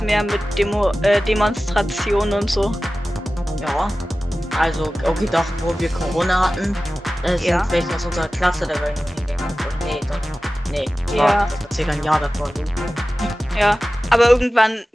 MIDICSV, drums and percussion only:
0, 0, Header, 1, 2, 480
1, 0, Start_track
1, 0, Tempo, 422535
1, 824, Time_signature, 4, 2, 24, 8
1, 16399, End_track
2, 0, Start_track
2, 0, Title_t, "Drums"
2, 104, Note_on_c, 9, 46, 107
2, 218, Note_off_c, 9, 46, 0
2, 226, Note_on_c, 9, 42, 51
2, 340, Note_off_c, 9, 42, 0
2, 343, Note_on_c, 9, 36, 117
2, 344, Note_on_c, 9, 39, 116
2, 344, Note_on_c, 9, 42, 88
2, 456, Note_off_c, 9, 36, 0
2, 458, Note_off_c, 9, 39, 0
2, 458, Note_off_c, 9, 42, 0
2, 466, Note_on_c, 9, 42, 51
2, 579, Note_off_c, 9, 42, 0
2, 584, Note_on_c, 9, 46, 109
2, 697, Note_off_c, 9, 46, 0
2, 705, Note_on_c, 9, 42, 50
2, 819, Note_off_c, 9, 42, 0
2, 823, Note_on_c, 9, 36, 113
2, 823, Note_on_c, 9, 42, 88
2, 936, Note_off_c, 9, 36, 0
2, 937, Note_off_c, 9, 42, 0
2, 945, Note_on_c, 9, 42, 49
2, 1059, Note_off_c, 9, 42, 0
2, 1063, Note_on_c, 9, 46, 97
2, 1063, Note_on_c, 9, 47, 94
2, 1176, Note_off_c, 9, 46, 0
2, 1176, Note_off_c, 9, 47, 0
2, 1186, Note_on_c, 9, 42, 50
2, 1299, Note_off_c, 9, 42, 0
2, 1303, Note_on_c, 9, 36, 115
2, 1303, Note_on_c, 9, 39, 116
2, 1303, Note_on_c, 9, 42, 85
2, 1416, Note_off_c, 9, 36, 0
2, 1416, Note_off_c, 9, 39, 0
2, 1416, Note_off_c, 9, 42, 0
2, 1426, Note_on_c, 9, 42, 51
2, 1539, Note_off_c, 9, 42, 0
2, 1543, Note_on_c, 9, 46, 100
2, 1657, Note_off_c, 9, 46, 0
2, 1665, Note_on_c, 9, 42, 49
2, 1778, Note_off_c, 9, 42, 0
2, 1782, Note_on_c, 9, 36, 118
2, 1783, Note_on_c, 9, 42, 92
2, 1896, Note_off_c, 9, 36, 0
2, 1897, Note_off_c, 9, 42, 0
2, 1905, Note_on_c, 9, 42, 51
2, 2018, Note_off_c, 9, 42, 0
2, 2022, Note_on_c, 9, 46, 99
2, 2136, Note_off_c, 9, 46, 0
2, 2145, Note_on_c, 9, 42, 50
2, 2259, Note_off_c, 9, 42, 0
2, 2262, Note_on_c, 9, 36, 113
2, 2263, Note_on_c, 9, 39, 118
2, 2263, Note_on_c, 9, 42, 88
2, 2376, Note_off_c, 9, 36, 0
2, 2377, Note_off_c, 9, 39, 0
2, 2377, Note_off_c, 9, 42, 0
2, 2386, Note_on_c, 9, 42, 52
2, 2500, Note_off_c, 9, 42, 0
2, 2504, Note_on_c, 9, 46, 102
2, 2618, Note_off_c, 9, 46, 0
2, 2626, Note_on_c, 9, 42, 50
2, 2740, Note_off_c, 9, 42, 0
2, 2742, Note_on_c, 9, 36, 111
2, 2743, Note_on_c, 9, 42, 92
2, 2856, Note_off_c, 9, 36, 0
2, 2857, Note_off_c, 9, 42, 0
2, 2866, Note_on_c, 9, 42, 51
2, 2979, Note_off_c, 9, 42, 0
2, 2984, Note_on_c, 9, 46, 97
2, 2984, Note_on_c, 9, 47, 90
2, 3098, Note_off_c, 9, 46, 0
2, 3098, Note_off_c, 9, 47, 0
2, 3106, Note_on_c, 9, 46, 59
2, 3220, Note_off_c, 9, 46, 0
2, 3223, Note_on_c, 9, 36, 110
2, 3225, Note_on_c, 9, 39, 125
2, 3225, Note_on_c, 9, 42, 88
2, 3337, Note_off_c, 9, 36, 0
2, 3338, Note_off_c, 9, 39, 0
2, 3338, Note_off_c, 9, 42, 0
2, 3346, Note_on_c, 9, 42, 52
2, 3460, Note_off_c, 9, 42, 0
2, 3464, Note_on_c, 9, 46, 101
2, 3578, Note_off_c, 9, 46, 0
2, 3587, Note_on_c, 9, 42, 51
2, 3700, Note_off_c, 9, 42, 0
2, 3703, Note_on_c, 9, 36, 116
2, 3704, Note_on_c, 9, 42, 93
2, 3817, Note_off_c, 9, 36, 0
2, 3818, Note_off_c, 9, 42, 0
2, 3826, Note_on_c, 9, 42, 51
2, 3940, Note_off_c, 9, 42, 0
2, 3944, Note_on_c, 9, 46, 100
2, 4058, Note_off_c, 9, 46, 0
2, 4066, Note_on_c, 9, 42, 51
2, 4180, Note_off_c, 9, 42, 0
2, 4184, Note_on_c, 9, 36, 112
2, 4184, Note_on_c, 9, 39, 123
2, 4184, Note_on_c, 9, 42, 89
2, 4297, Note_off_c, 9, 36, 0
2, 4297, Note_off_c, 9, 39, 0
2, 4297, Note_off_c, 9, 42, 0
2, 4306, Note_on_c, 9, 42, 52
2, 4419, Note_off_c, 9, 42, 0
2, 4424, Note_on_c, 9, 46, 104
2, 4537, Note_off_c, 9, 46, 0
2, 4545, Note_on_c, 9, 42, 53
2, 4659, Note_off_c, 9, 42, 0
2, 4663, Note_on_c, 9, 42, 98
2, 4664, Note_on_c, 9, 36, 112
2, 4776, Note_off_c, 9, 42, 0
2, 4777, Note_off_c, 9, 36, 0
2, 4786, Note_on_c, 9, 42, 52
2, 4899, Note_off_c, 9, 42, 0
2, 4904, Note_on_c, 9, 46, 102
2, 4904, Note_on_c, 9, 47, 89
2, 5017, Note_off_c, 9, 46, 0
2, 5017, Note_off_c, 9, 47, 0
2, 5026, Note_on_c, 9, 46, 60
2, 5140, Note_off_c, 9, 46, 0
2, 5144, Note_on_c, 9, 36, 115
2, 5144, Note_on_c, 9, 39, 124
2, 5144, Note_on_c, 9, 42, 93
2, 5257, Note_off_c, 9, 36, 0
2, 5258, Note_off_c, 9, 39, 0
2, 5258, Note_off_c, 9, 42, 0
2, 5266, Note_on_c, 9, 42, 53
2, 5380, Note_off_c, 9, 42, 0
2, 5384, Note_on_c, 9, 46, 101
2, 5384, Note_on_c, 9, 47, 81
2, 5497, Note_off_c, 9, 46, 0
2, 5497, Note_off_c, 9, 47, 0
2, 5506, Note_on_c, 9, 42, 53
2, 5620, Note_off_c, 9, 42, 0
2, 5624, Note_on_c, 9, 36, 117
2, 5625, Note_on_c, 9, 42, 95
2, 5738, Note_off_c, 9, 36, 0
2, 5738, Note_off_c, 9, 42, 0
2, 5747, Note_on_c, 9, 39, 64
2, 5747, Note_on_c, 9, 42, 54
2, 5860, Note_off_c, 9, 39, 0
2, 5860, Note_off_c, 9, 42, 0
2, 5864, Note_on_c, 9, 46, 101
2, 5978, Note_off_c, 9, 46, 0
2, 5987, Note_on_c, 9, 42, 54
2, 6100, Note_off_c, 9, 42, 0
2, 6104, Note_on_c, 9, 36, 113
2, 6105, Note_on_c, 9, 39, 123
2, 6105, Note_on_c, 9, 42, 95
2, 6218, Note_off_c, 9, 36, 0
2, 6218, Note_off_c, 9, 39, 0
2, 6218, Note_off_c, 9, 42, 0
2, 6227, Note_on_c, 9, 42, 54
2, 6341, Note_off_c, 9, 42, 0
2, 6345, Note_on_c, 9, 46, 101
2, 6459, Note_off_c, 9, 46, 0
2, 6467, Note_on_c, 9, 46, 60
2, 6581, Note_off_c, 9, 46, 0
2, 6584, Note_on_c, 9, 36, 122
2, 6585, Note_on_c, 9, 42, 100
2, 6585, Note_on_c, 9, 49, 108
2, 6697, Note_off_c, 9, 36, 0
2, 6699, Note_off_c, 9, 42, 0
2, 6699, Note_off_c, 9, 49, 0
2, 6707, Note_on_c, 9, 42, 54
2, 6821, Note_off_c, 9, 42, 0
2, 6825, Note_on_c, 9, 46, 104
2, 6938, Note_off_c, 9, 46, 0
2, 6948, Note_on_c, 9, 46, 65
2, 6948, Note_on_c, 9, 47, 83
2, 7061, Note_off_c, 9, 46, 0
2, 7061, Note_off_c, 9, 47, 0
2, 7063, Note_on_c, 9, 36, 119
2, 7066, Note_on_c, 9, 39, 125
2, 7066, Note_on_c, 9, 42, 94
2, 7177, Note_off_c, 9, 36, 0
2, 7180, Note_off_c, 9, 39, 0
2, 7180, Note_off_c, 9, 42, 0
2, 7189, Note_on_c, 9, 42, 57
2, 7303, Note_off_c, 9, 42, 0
2, 7307, Note_on_c, 9, 46, 104
2, 7420, Note_off_c, 9, 46, 0
2, 7429, Note_on_c, 9, 42, 56
2, 7542, Note_off_c, 9, 42, 0
2, 7543, Note_on_c, 9, 36, 120
2, 7546, Note_on_c, 9, 42, 100
2, 7656, Note_off_c, 9, 36, 0
2, 7660, Note_off_c, 9, 42, 0
2, 7668, Note_on_c, 9, 39, 63
2, 7668, Note_on_c, 9, 42, 56
2, 7782, Note_off_c, 9, 39, 0
2, 7782, Note_off_c, 9, 42, 0
2, 7786, Note_on_c, 9, 46, 106
2, 7899, Note_off_c, 9, 46, 0
2, 7907, Note_on_c, 9, 42, 55
2, 8021, Note_off_c, 9, 42, 0
2, 8023, Note_on_c, 9, 36, 116
2, 8025, Note_on_c, 9, 39, 127
2, 8025, Note_on_c, 9, 42, 97
2, 8136, Note_off_c, 9, 36, 0
2, 8139, Note_off_c, 9, 39, 0
2, 8139, Note_off_c, 9, 42, 0
2, 8147, Note_on_c, 9, 42, 56
2, 8260, Note_off_c, 9, 42, 0
2, 8265, Note_on_c, 9, 46, 110
2, 8265, Note_on_c, 9, 47, 82
2, 8378, Note_off_c, 9, 46, 0
2, 8378, Note_off_c, 9, 47, 0
2, 8386, Note_on_c, 9, 42, 56
2, 8499, Note_off_c, 9, 42, 0
2, 8503, Note_on_c, 9, 36, 121
2, 8504, Note_on_c, 9, 42, 98
2, 8616, Note_off_c, 9, 36, 0
2, 8617, Note_off_c, 9, 42, 0
2, 8626, Note_on_c, 9, 42, 54
2, 8740, Note_off_c, 9, 42, 0
2, 8744, Note_on_c, 9, 46, 108
2, 8858, Note_off_c, 9, 46, 0
2, 8867, Note_on_c, 9, 42, 57
2, 8867, Note_on_c, 9, 47, 82
2, 8981, Note_off_c, 9, 42, 0
2, 8981, Note_off_c, 9, 47, 0
2, 8982, Note_on_c, 9, 36, 125
2, 8984, Note_on_c, 9, 39, 121
2, 8984, Note_on_c, 9, 42, 97
2, 9096, Note_off_c, 9, 36, 0
2, 9098, Note_off_c, 9, 39, 0
2, 9098, Note_off_c, 9, 42, 0
2, 9107, Note_on_c, 9, 42, 56
2, 9220, Note_off_c, 9, 42, 0
2, 9224, Note_on_c, 9, 46, 110
2, 9337, Note_off_c, 9, 46, 0
2, 9346, Note_on_c, 9, 42, 55
2, 9459, Note_off_c, 9, 42, 0
2, 9462, Note_on_c, 9, 36, 125
2, 9463, Note_on_c, 9, 42, 102
2, 9576, Note_off_c, 9, 36, 0
2, 9577, Note_off_c, 9, 42, 0
2, 9585, Note_on_c, 9, 39, 61
2, 9585, Note_on_c, 9, 42, 54
2, 9699, Note_off_c, 9, 39, 0
2, 9699, Note_off_c, 9, 42, 0
2, 9702, Note_on_c, 9, 46, 111
2, 9816, Note_off_c, 9, 46, 0
2, 9824, Note_on_c, 9, 42, 58
2, 9938, Note_off_c, 9, 42, 0
2, 9942, Note_on_c, 9, 36, 122
2, 9942, Note_on_c, 9, 39, 123
2, 9942, Note_on_c, 9, 42, 100
2, 10055, Note_off_c, 9, 39, 0
2, 10055, Note_off_c, 9, 42, 0
2, 10056, Note_off_c, 9, 36, 0
2, 10064, Note_on_c, 9, 42, 56
2, 10178, Note_off_c, 9, 42, 0
2, 10182, Note_on_c, 9, 46, 112
2, 10182, Note_on_c, 9, 47, 81
2, 10295, Note_off_c, 9, 46, 0
2, 10295, Note_off_c, 9, 47, 0
2, 10304, Note_on_c, 9, 46, 65
2, 10418, Note_off_c, 9, 46, 0
2, 10422, Note_on_c, 9, 36, 123
2, 10422, Note_on_c, 9, 42, 98
2, 10535, Note_off_c, 9, 42, 0
2, 10536, Note_off_c, 9, 36, 0
2, 10544, Note_on_c, 9, 42, 53
2, 10658, Note_off_c, 9, 42, 0
2, 10662, Note_on_c, 9, 46, 109
2, 10775, Note_off_c, 9, 46, 0
2, 10785, Note_on_c, 9, 46, 66
2, 10785, Note_on_c, 9, 47, 84
2, 10898, Note_off_c, 9, 46, 0
2, 10898, Note_off_c, 9, 47, 0
2, 10902, Note_on_c, 9, 36, 126
2, 10903, Note_on_c, 9, 39, 115
2, 10903, Note_on_c, 9, 42, 97
2, 11016, Note_off_c, 9, 36, 0
2, 11016, Note_off_c, 9, 39, 0
2, 11016, Note_off_c, 9, 42, 0
2, 11025, Note_on_c, 9, 42, 55
2, 11139, Note_off_c, 9, 42, 0
2, 11143, Note_on_c, 9, 46, 109
2, 11257, Note_off_c, 9, 46, 0
2, 11265, Note_on_c, 9, 42, 53
2, 11379, Note_off_c, 9, 42, 0
2, 11382, Note_on_c, 9, 36, 127
2, 11384, Note_on_c, 9, 42, 95
2, 11496, Note_off_c, 9, 36, 0
2, 11497, Note_off_c, 9, 42, 0
2, 11505, Note_on_c, 9, 39, 60
2, 11505, Note_on_c, 9, 42, 53
2, 11619, Note_off_c, 9, 39, 0
2, 11619, Note_off_c, 9, 42, 0
2, 11624, Note_on_c, 9, 46, 115
2, 11738, Note_off_c, 9, 46, 0
2, 11746, Note_on_c, 9, 42, 55
2, 11859, Note_off_c, 9, 42, 0
2, 11863, Note_on_c, 9, 36, 121
2, 11863, Note_on_c, 9, 39, 119
2, 11863, Note_on_c, 9, 42, 97
2, 11976, Note_off_c, 9, 36, 0
2, 11977, Note_off_c, 9, 39, 0
2, 11977, Note_off_c, 9, 42, 0
2, 11987, Note_on_c, 9, 42, 56
2, 12101, Note_off_c, 9, 42, 0
2, 12104, Note_on_c, 9, 46, 113
2, 12104, Note_on_c, 9, 47, 83
2, 12218, Note_off_c, 9, 46, 0
2, 12218, Note_off_c, 9, 47, 0
2, 12226, Note_on_c, 9, 42, 54
2, 12340, Note_off_c, 9, 42, 0
2, 12343, Note_on_c, 9, 36, 123
2, 12343, Note_on_c, 9, 42, 93
2, 12456, Note_off_c, 9, 36, 0
2, 12457, Note_off_c, 9, 42, 0
2, 12465, Note_on_c, 9, 42, 53
2, 12579, Note_off_c, 9, 42, 0
2, 12583, Note_on_c, 9, 46, 110
2, 12697, Note_off_c, 9, 46, 0
2, 12706, Note_on_c, 9, 42, 55
2, 12706, Note_on_c, 9, 47, 87
2, 12819, Note_off_c, 9, 42, 0
2, 12819, Note_off_c, 9, 47, 0
2, 12823, Note_on_c, 9, 36, 123
2, 12823, Note_on_c, 9, 39, 110
2, 12823, Note_on_c, 9, 42, 92
2, 12937, Note_off_c, 9, 36, 0
2, 12937, Note_off_c, 9, 39, 0
2, 12937, Note_off_c, 9, 42, 0
2, 12945, Note_on_c, 9, 42, 53
2, 13059, Note_off_c, 9, 42, 0
2, 13063, Note_on_c, 9, 46, 111
2, 13177, Note_off_c, 9, 46, 0
2, 13185, Note_on_c, 9, 42, 53
2, 13299, Note_off_c, 9, 42, 0
2, 13303, Note_on_c, 9, 36, 126
2, 13303, Note_on_c, 9, 42, 94
2, 13416, Note_off_c, 9, 42, 0
2, 13417, Note_off_c, 9, 36, 0
2, 13425, Note_on_c, 9, 39, 58
2, 13425, Note_on_c, 9, 42, 53
2, 13539, Note_off_c, 9, 39, 0
2, 13539, Note_off_c, 9, 42, 0
2, 13543, Note_on_c, 9, 46, 107
2, 13657, Note_off_c, 9, 46, 0
2, 13665, Note_on_c, 9, 42, 51
2, 13779, Note_off_c, 9, 42, 0
2, 13783, Note_on_c, 9, 36, 123
2, 13784, Note_on_c, 9, 39, 114
2, 13784, Note_on_c, 9, 42, 89
2, 13896, Note_off_c, 9, 36, 0
2, 13898, Note_off_c, 9, 39, 0
2, 13898, Note_off_c, 9, 42, 0
2, 13906, Note_on_c, 9, 42, 53
2, 14020, Note_off_c, 9, 42, 0
2, 14024, Note_on_c, 9, 46, 111
2, 14024, Note_on_c, 9, 47, 89
2, 14138, Note_off_c, 9, 46, 0
2, 14138, Note_off_c, 9, 47, 0
2, 14146, Note_on_c, 9, 46, 63
2, 14260, Note_off_c, 9, 46, 0
2, 14263, Note_on_c, 9, 36, 117
2, 14264, Note_on_c, 9, 42, 92
2, 14377, Note_off_c, 9, 36, 0
2, 14378, Note_off_c, 9, 42, 0
2, 14385, Note_on_c, 9, 42, 49
2, 14499, Note_off_c, 9, 42, 0
2, 14504, Note_on_c, 9, 46, 103
2, 14618, Note_off_c, 9, 46, 0
2, 14627, Note_on_c, 9, 46, 63
2, 14627, Note_on_c, 9, 47, 90
2, 14741, Note_off_c, 9, 46, 0
2, 14741, Note_off_c, 9, 47, 0
2, 14743, Note_on_c, 9, 36, 120
2, 14745, Note_on_c, 9, 39, 114
2, 14745, Note_on_c, 9, 42, 91
2, 14856, Note_off_c, 9, 36, 0
2, 14859, Note_off_c, 9, 39, 0
2, 14859, Note_off_c, 9, 42, 0
2, 14867, Note_on_c, 9, 42, 53
2, 14980, Note_off_c, 9, 42, 0
2, 14984, Note_on_c, 9, 46, 106
2, 15098, Note_off_c, 9, 46, 0
2, 15107, Note_on_c, 9, 42, 49
2, 15221, Note_off_c, 9, 42, 0
2, 15223, Note_on_c, 9, 36, 123
2, 15225, Note_on_c, 9, 42, 91
2, 15337, Note_off_c, 9, 36, 0
2, 15339, Note_off_c, 9, 42, 0
2, 15347, Note_on_c, 9, 39, 59
2, 15347, Note_on_c, 9, 42, 50
2, 15460, Note_off_c, 9, 39, 0
2, 15460, Note_off_c, 9, 42, 0
2, 15465, Note_on_c, 9, 46, 105
2, 15579, Note_off_c, 9, 46, 0
2, 15588, Note_on_c, 9, 42, 51
2, 15702, Note_off_c, 9, 42, 0
2, 15703, Note_on_c, 9, 36, 117
2, 15706, Note_on_c, 9, 39, 113
2, 15706, Note_on_c, 9, 42, 88
2, 15817, Note_off_c, 9, 36, 0
2, 15819, Note_off_c, 9, 39, 0
2, 15819, Note_off_c, 9, 42, 0
2, 15827, Note_on_c, 9, 42, 52
2, 15941, Note_off_c, 9, 42, 0
2, 15946, Note_on_c, 9, 46, 109
2, 15946, Note_on_c, 9, 47, 91
2, 16060, Note_off_c, 9, 46, 0
2, 16060, Note_off_c, 9, 47, 0
2, 16068, Note_on_c, 9, 42, 51
2, 16182, Note_off_c, 9, 42, 0
2, 16183, Note_on_c, 9, 36, 114
2, 16186, Note_on_c, 9, 42, 90
2, 16297, Note_off_c, 9, 36, 0
2, 16300, Note_off_c, 9, 42, 0
2, 16308, Note_on_c, 9, 42, 49
2, 16399, Note_off_c, 9, 42, 0
2, 16399, End_track
0, 0, End_of_file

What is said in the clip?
mehr mit Demo äh, Demonstrationen und so. Ja. Also, okay, doch, wo wir Corona hatten, äh, sind Ja. welche aus unserer Klasse da gleich nochmal hingegangen. Oder nee, doch nicht. Nee, das Ja. war, das war circa ein Jahr davor, Lu. Ja. Aber irgendwann